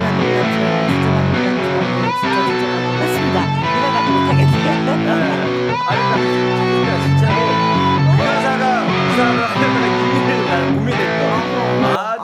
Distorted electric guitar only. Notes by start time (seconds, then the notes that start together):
Already playing: F#2 C#3 F#3
0.19 B2 F#3 B3
0.42 A2 E3 A3
0.88 F#2 C#3 F#3
1.33 B2 F#3 B3
1.56 F#2 C#3 F#3
1.79 B2 F#3 B3
2.02 muted distorted electric guitar stroke
2.23 C3 G3 C4
2.45 B2 F#3 B3
3.15 F#2 C#3 F#3
3.39 F#2 C#3
3.61 A2 E3 A3
4.06 F#2 C#3 F#3
4.29 F#2 C#3
4.52 A2 E3 A3
5.20 F#2 C#3 F#3
5.44 B2 F#3 B3
5.68 muted distorted electric guitar stroke
5.90 C3 G3 C4
6.13 B2 F#3 B3
6.83 F#2 C#3 F#3
7.04 F#2 C#3
7.29 A2 E3 A3
7.73 F#2 C#3 F#3
7.97 F#2 C#3
8.18 A2 E3 A3
8.87 F#2 C#3 F#3
9.11 B2 F#3 B3
9.33 muted distorted electric guitar stroke
9.55 C3 G3 C4
9.78 B2 F#3 B3
10.46 F#2 C#3 F#3
10.69 F#2 C#3
10.90 A2 E3 A3
11.36 B2 F#3 B3
11.80 C3 G3 C4